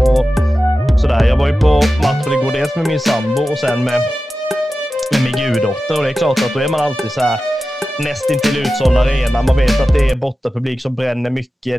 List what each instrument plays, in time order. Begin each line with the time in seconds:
Already playing: 808-style bass G1, violin section C5
0.06 closed hi-hat
0.16 808-style bass F#1, violin section D5, closed hi-hat
0.27 808-style bass G1
0.37 808-style bass D2, cross-stick, closed hi-hat
0.58 violin section F#5
0.78 808-style bass D3, violin section D#5
0.89 808-style bass D2, kick
0.99 violin section D5
1.20 808-style bass D2, kick, cross-stick
1.51 808-style bass A2
1.61 808-style bass D2, violin section C5, kick
1.82 violin section D5, snare, clap
2.03 808-style bass D3, violin section F#5, cross-stick, snare
2.23 violin section C5, closed hi-hat
2.44 violin section D5
2.65 closed hi-hat
2.85 violin section C5, cross-stick, closed hi-hat
3.06 violin section D5, snare, clap
3.27 violin section C5
3.37 closed hi-hat
3.47 violin section D5, closed hi-hat
3.68 cross-stick, closed hi-hat
3.89 violin section D#5, closed hi-hat
4.09 violin section D5
4.30 violin section D#5, closed hi-hat
4.51 cross-stick, closed hi-hat
4.72 violin section D5, closed hi-hat
4.92 violin section C5, closed hi-hat
4.99 closed hi-hat
5.06 closed hi-hat
5.13 violin section D5, snare, clap
5.33 violin section D#5, cross-stick, closed hi-hat
5.54 violin section C5, closed hi-hat
5.75 violin section D5
5.96 closed hi-hat
6.16 violin section C5, cross-stick, closed hi-hat
6.37 violin section D5, snare, clap
6.58 violin section C5
6.68 closed hi-hat
6.78 violin section D5, closed hi-hat
6.99 cross-stick, closed hi-hat
7.20 violin section F#5, closed hi-hat
7.40 violin section D#5
7.61 violin section D5, closed hi-hat
7.82 cross-stick, closed hi-hat
8.03 closed hi-hat
8.23 violin section C5, closed hi-hat
8.28 closed hi-hat
8.34 closed hi-hat
8.39 closed hi-hat
8.44 violin section D5, snare, clap
8.65 violin section F#5, cross-stick, snare, open hi-hat
8.85 808-style bass G1, violin section C5, kick, closed hi-hat
9.06 violin section D5
9.27 808-style bass A1, closed hi-hat
9.37 808-style bass G1
9.47 808-style bass G1, violin section C5, kick, cross-stick, closed hi-hat
9.68 violin section D5, snare, clap
9.89 808-style bass G1, violin section C5, kick
9.99 closed hi-hat
10.09 violin section D5, closed hi-hat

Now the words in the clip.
Och sådär. Jag var ju på matchen igår, dels med min sambo och sen med, med min guddotter. Och det är klart att då är man alltid så här nästintill utsåld arena. Man vet att det är bortapublik som bränner mycket.